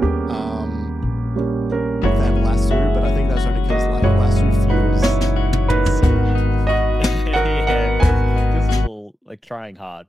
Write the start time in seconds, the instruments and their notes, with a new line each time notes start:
Already playing: grand piano G3 A#3 B3 C#4 G4 G#4 A#4 C#5
0.02 upright bass D#2, grand piano G3 A#3 C#4 G4
1.02 upright bass A#1
1.36 grand piano G3 A#3 C#4
1.71 grand piano C#4 A#4
2.03 upright bass F#1, clean electric guitar E3 F#4, grand piano G#3 A#3 E4 C#5
2.36 clean electric guitar C#4
2.71 clean electric guitar F#4, grand piano G#4 E5
3.05 clean electric guitar C#4
3.37 clean electric guitar F#4
3.70 clean electric guitar A#3, grand piano F#4 D#5
4.02 upright bass F#1, grand piano A#2 G#3 E4 C#5, clean electric guitar E3 F#4
4.37 clean electric guitar C#4
4.70 grand piano D#4 B4, clean electric guitar F#4
5.02 clean electric guitar C#4, grand piano E4 C#5, snare
5.21 snare
5.36 clean electric guitar F#4
5.53 mid tom
5.68 clean electric guitar A#3, grand piano D#4 B4, mid tom
5.86 floor tom
6.02 upright bass G#1, clean electric guitar D#3 F#4, grand piano B3 F#4 A#4, kick, closed hi-hat
6.35 clean electric guitar D#4, closed hi-hat
6.67 grand piano F#4 D#5, clean electric guitar F#4, closed hi-hat
7.02 clean electric guitar D#4, snare, closed hi-hat
7.33 clean electric guitar F#4, grand piano A#4 F#5, closed hi-hat
7.67 clean electric guitar B3, grand piano A#4 F#5, closed hi-hat
8.00 upright bass G#1, clean electric guitar D#3 F#4, grand piano B3 F#4 A#4 B4 G#5, kick, closed hi-hat
8.36 clean electric guitar D#4, closed hi-hat
8.69 clean electric guitar F#4, snare, closed hi-hat